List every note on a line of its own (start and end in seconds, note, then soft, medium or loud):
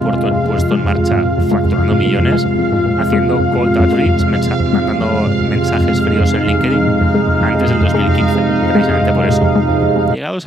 0.00 10.17 F2 medium
0.00 10.17 C3 medium
0.00 10.17 G#3 medium
0.00 5.90 F4 medium
0.00 10.17 F5 medium
0.04 0.12 F2 medium
0.18 0.26 F2 medium
0.31 0.43 G#2 medium
0.45 0.49 A#2 medium
0.58 0.63 F2 loud
0.71 0.76 G#3 medium
0.85 0.92 F2 medium
0.98 1.06 F2 medium
1.11 1.23 G#2 medium
1.25 1.30 A#2 medium
1.38 1.43 F2 medium
1.52 1.56 G#3 loud
1.65 1.73 F2 medium
1.78 1.86 F2 medium
1.92 2.04 G#2 medium
2.05 2.10 A#2 medium
2.19 2.23 F2 loud
2.32 2.37 G#3 medium
2.45 2.53 F2 medium
2.59 2.67 F2 medium
2.72 2.84 G#2 medium
2.86 2.90 A#2 medium
2.99 3.04 F2 loud
3.13 3.17 G#3 loud
3.26 3.34 F2 medium
3.39 3.47 F2 medium
3.53 3.64 G#2 medium
3.66 3.71 A#2 medium
3.80 3.84 F2 loud
3.93 3.98 G#3 medium
4.06 4.14 F2 medium
4.20 4.27 F2 medium
4.33 4.45 G#2 medium
4.47 4.51 A#2 medium
4.60 4.64 F2 loud
4.73 4.78 G#3 medium
4.87 4.94 F2 medium
5.00 5.08 F2 medium
5.13 5.21 F2 medium
5.27 5.38 G#2 medium
5.40 5.45 F2 medium
5.53 5.61 A#2 medium
5.67 5.78 F3 medium
5.80 5.85 F2 medium
5.94 6.05 C3 medium
5.94 10.17 D#4 medium
6.07 6.12 A#2 medium
6.20 6.25 F2 medium
6.34 6.39 G#3 loud
6.47 6.55 F2 medium
6.60 6.68 F2 medium
6.74 6.86 C3 medium
6.87 6.92 A#2 medium
7.01 7.06 F2 medium
7.14 7.19 G#3 medium
7.28 7.35 F2 medium
7.41 7.49 F2 medium
7.55 7.66 C3 medium
7.68 7.72 A#2 medium
7.81 7.86 F2 medium
7.94 7.99 G#3 loud
8.08 8.16 F2 medium
8.21 8.29 F2 medium
8.35 8.47 C3 medium
8.48 8.53 A#2 medium
8.62 8.66 F2 loud
8.75 8.80 G#3 medium
8.88 8.96 F2 medium
9.02 9.10 F2 medium
9.15 9.27 C3 medium
9.29 9.33 A#2 medium
9.42 9.47 F2 loud
9.55 9.60 G#3 loud
9.69 9.76 F2 medium
9.82 9.90 F2 medium
9.95 10.07 C3 medium
10.09 10.14 A#2 medium